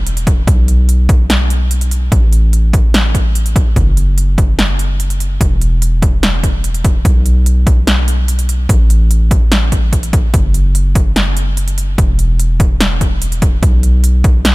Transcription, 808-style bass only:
0, 0, Header, 1, 2, 480
1, 0, Start_track
1, 0, Tempo, 410959
1, 556, Time_signature, 4, 2, 24, 8
1, 16987, End_track
2, 0, Start_track
2, 0, Title_t, "808-style bass"
2, 0, Program_c, 0, 38
2, 0, Note_on_c, 0, 28, 90
2, 532, Note_off_c, 0, 28, 0
2, 554, Note_on_c, 0, 35, 91
2, 2451, Note_off_c, 0, 35, 0
2, 2475, Note_on_c, 0, 33, 87
2, 4371, Note_off_c, 0, 33, 0
2, 4395, Note_on_c, 0, 30, 90
2, 6292, Note_off_c, 0, 30, 0
2, 6315, Note_on_c, 0, 28, 93
2, 8212, Note_off_c, 0, 28, 0
2, 8234, Note_on_c, 0, 35, 89
2, 10131, Note_off_c, 0, 35, 0
2, 10154, Note_on_c, 0, 33, 94
2, 12051, Note_off_c, 0, 33, 0
2, 12075, Note_on_c, 0, 30, 93
2, 13971, Note_off_c, 0, 30, 0
2, 13995, Note_on_c, 0, 28, 90
2, 15892, Note_off_c, 0, 28, 0
2, 15916, Note_on_c, 0, 35, 93
2, 16987, Note_off_c, 0, 35, 0
2, 16987, End_track
0, 0, End_of_file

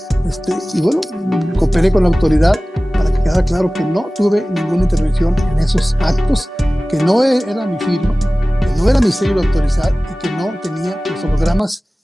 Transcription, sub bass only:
0, 0, Header, 1, 2, 480
1, 0, Start_track
1, 0, Key_signature, 1, "minor"
1, 0, Tempo, 810811
1, 62, Time_signature, 4, 2, 24, 8
1, 6864, End_track
2, 0, Start_track
2, 0, Title_t, "Sub bass"
2, 0, Program_c, 0, 38
2, 61, Note_on_c, 0, 28, 103
2, 180, Note_off_c, 0, 28, 0
2, 916, Note_on_c, 0, 26, 88
2, 1370, Note_off_c, 0, 26, 0
2, 1395, Note_on_c, 0, 31, 89
2, 1489, Note_off_c, 0, 31, 0
2, 1741, Note_on_c, 0, 28, 85
2, 1956, Note_off_c, 0, 28, 0
2, 1982, Note_on_c, 0, 28, 98
2, 2100, Note_off_c, 0, 28, 0
2, 2836, Note_on_c, 0, 26, 90
2, 3770, Note_off_c, 0, 26, 0
2, 3902, Note_on_c, 0, 28, 102
2, 4020, Note_off_c, 0, 28, 0
2, 4756, Note_on_c, 0, 26, 90
2, 5210, Note_off_c, 0, 26, 0
2, 5237, Note_on_c, 0, 31, 92
2, 5329, Note_off_c, 0, 31, 0
2, 5582, Note_on_c, 0, 28, 86
2, 5797, Note_off_c, 0, 28, 0
2, 5822, Note_on_c, 0, 28, 104
2, 5940, Note_off_c, 0, 28, 0
2, 6675, Note_on_c, 0, 26, 92
2, 6864, Note_off_c, 0, 26, 0
2, 6864, End_track
0, 0, End_of_file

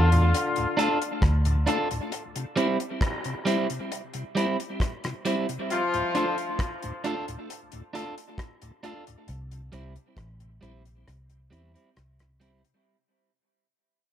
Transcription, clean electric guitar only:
0, 0, Header, 1, 2, 480
1, 0, Start_track
1, 0, Tempo, 894188
1, 1140, Time_signature, 4, 2, 24, 8
1, 7583, End_track
2, 0, Start_track
2, 0, Title_t, "Clean electric guitar"
2, 0, Program_c, 0, 27
2, 414, Note_on_c, 0, 62, 82
2, 419, Note_on_c, 0, 65, 83
2, 424, Note_on_c, 0, 69, 89
2, 523, Note_off_c, 0, 62, 0
2, 526, Note_off_c, 0, 65, 0
2, 528, Note_off_c, 0, 69, 0
2, 894, Note_on_c, 0, 62, 86
2, 899, Note_on_c, 0, 65, 92
2, 903, Note_on_c, 0, 69, 105
2, 1003, Note_off_c, 0, 62, 0
2, 1006, Note_off_c, 0, 65, 0
2, 1008, Note_off_c, 0, 69, 0
2, 1375, Note_on_c, 0, 55, 78
2, 1379, Note_on_c, 0, 60, 88
2, 1384, Note_on_c, 0, 64, 91
2, 1484, Note_off_c, 0, 55, 0
2, 1486, Note_off_c, 0, 60, 0
2, 1488, Note_off_c, 0, 64, 0
2, 1854, Note_on_c, 0, 55, 97
2, 1860, Note_on_c, 0, 60, 99
2, 1864, Note_on_c, 0, 64, 112
2, 1963, Note_off_c, 0, 55, 0
2, 1966, Note_off_c, 0, 60, 0
2, 1968, Note_off_c, 0, 64, 0
2, 2336, Note_on_c, 0, 55, 77
2, 2343, Note_on_c, 0, 60, 85
2, 2347, Note_on_c, 0, 64, 82
2, 2444, Note_off_c, 0, 55, 0
2, 2448, Note_off_c, 0, 60, 0
2, 2450, Note_off_c, 0, 64, 0
2, 2820, Note_on_c, 0, 55, 79
2, 2825, Note_on_c, 0, 60, 89
2, 2830, Note_on_c, 0, 64, 86
2, 2926, Note_off_c, 0, 55, 0
2, 2929, Note_off_c, 0, 60, 0
2, 2931, Note_off_c, 0, 64, 0
2, 3300, Note_on_c, 0, 62, 78
2, 3306, Note_on_c, 0, 65, 89
2, 3312, Note_on_c, 0, 69, 84
2, 3406, Note_off_c, 0, 62, 0
2, 3409, Note_off_c, 0, 65, 0
2, 3412, Note_off_c, 0, 69, 0
2, 3780, Note_on_c, 0, 62, 82
2, 3785, Note_on_c, 0, 65, 88
2, 3790, Note_on_c, 0, 69, 96
2, 3886, Note_off_c, 0, 62, 0
2, 3889, Note_off_c, 0, 65, 0
2, 3891, Note_off_c, 0, 69, 0
2, 4259, Note_on_c, 0, 62, 71
2, 4264, Note_on_c, 0, 65, 89
2, 4269, Note_on_c, 0, 69, 97
2, 4366, Note_off_c, 0, 62, 0
2, 4368, Note_off_c, 0, 65, 0
2, 4371, Note_off_c, 0, 69, 0
2, 4741, Note_on_c, 0, 62, 83
2, 4746, Note_on_c, 0, 65, 88
2, 4752, Note_on_c, 0, 69, 93
2, 4847, Note_off_c, 0, 62, 0
2, 4849, Note_off_c, 0, 65, 0
2, 4852, Note_off_c, 0, 69, 0
2, 5219, Note_on_c, 0, 55, 93
2, 5224, Note_on_c, 0, 60, 95
2, 5230, Note_on_c, 0, 64, 96
2, 5326, Note_off_c, 0, 55, 0
2, 5328, Note_off_c, 0, 60, 0
2, 5331, Note_off_c, 0, 64, 0
2, 5696, Note_on_c, 0, 55, 77
2, 5703, Note_on_c, 0, 60, 85
2, 5706, Note_on_c, 0, 64, 90
2, 5804, Note_off_c, 0, 55, 0
2, 5808, Note_off_c, 0, 60, 0
2, 5810, Note_off_c, 0, 64, 0
2, 6176, Note_on_c, 0, 55, 76
2, 6181, Note_on_c, 0, 60, 84
2, 6187, Note_on_c, 0, 64, 88
2, 6285, Note_off_c, 0, 55, 0
2, 6287, Note_off_c, 0, 60, 0
2, 6290, Note_off_c, 0, 64, 0
2, 6303, Note_on_c, 0, 64, 61
2, 6308, Note_on_c, 0, 60, 63
2, 6314, Note_on_c, 0, 55, 51
2, 6380, Note_off_c, 0, 64, 0
2, 6383, Note_off_c, 0, 60, 0
2, 6386, Note_off_c, 0, 55, 0
2, 6657, Note_on_c, 0, 55, 88
2, 6663, Note_on_c, 0, 60, 83
2, 6668, Note_on_c, 0, 64, 89
2, 6765, Note_off_c, 0, 55, 0
2, 6768, Note_off_c, 0, 60, 0
2, 6771, Note_off_c, 0, 64, 0
2, 7583, End_track
0, 0, End_of_file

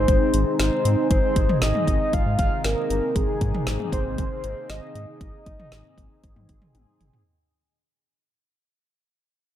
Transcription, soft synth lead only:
0, 0, Header, 1, 2, 480
1, 0, Start_track
1, 0, Tempo, 512821
1, 1035, Time_signature, 4, 2, 24, 8
1, 8942, End_track
2, 0, Start_track
2, 0, Title_t, "Soft synth lead"
2, 0, Program_c, 0, 80
2, 0, Note_on_c, 0, 72, 110
2, 520, Note_off_c, 0, 72, 0
2, 559, Note_on_c, 0, 72, 96
2, 1004, Note_off_c, 0, 72, 0
2, 1036, Note_on_c, 0, 72, 103
2, 1482, Note_off_c, 0, 72, 0
2, 1519, Note_on_c, 0, 75, 102
2, 1998, Note_on_c, 0, 77, 111
2, 2012, Note_off_c, 0, 75, 0
2, 2230, Note_off_c, 0, 77, 0
2, 2236, Note_on_c, 0, 77, 105
2, 2459, Note_off_c, 0, 77, 0
2, 2474, Note_on_c, 0, 70, 98
2, 2954, Note_on_c, 0, 68, 99
2, 2969, Note_off_c, 0, 70, 0
2, 3669, Note_off_c, 0, 68, 0
2, 3675, Note_on_c, 0, 72, 112
2, 4395, Note_on_c, 0, 75, 102
2, 4409, Note_off_c, 0, 72, 0
2, 4870, Note_off_c, 0, 75, 0
2, 4876, Note_on_c, 0, 75, 101
2, 6278, Note_off_c, 0, 75, 0
2, 8942, End_track
0, 0, End_of_file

